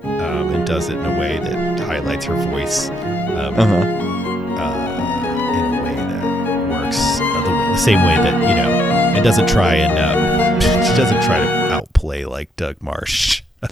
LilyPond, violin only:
\new Staff \with { instrumentName = "Violin" } { \time 4/4 \key des \major \tempo 4 = 122 aes''8 ges''8 f''8 ees''16 des''16 f''8 ees''16 ges''16 f''8 ees''16 ees''16 | des''8 f''8 ees''8 des''16 ees''16 f''8 ges''8 f''4 | des'''8 c'''8 bes''8 aes''16 ges''16 bes''8 aes''16 ces'''16 bes''8 aes''16 aes''16 | ges''8 bes''8 aes''8 ges''16 aes''16 bes''8 c'''8 bes''4 |
\key bes \minor aes''8 ges''8 f''8 ees''16 des''16 f''8 ees''16 aes''16 ges''8 f''16 f''16 | ees''8 ges''8 f''8 ees''16 f''16 ges''8 aes''8 ges''4 | }